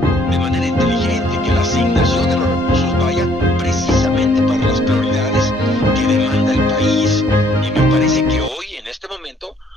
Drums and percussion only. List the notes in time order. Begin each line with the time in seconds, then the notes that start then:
0.03 taiko
0.75 taiko
1.48 taiko
1.96 taiko
2.69 taiko
3.41 taiko
3.89 taiko
4.62 taiko
5.34 taiko
5.82 taiko
6.55 taiko
7.28 taiko
7.76 taiko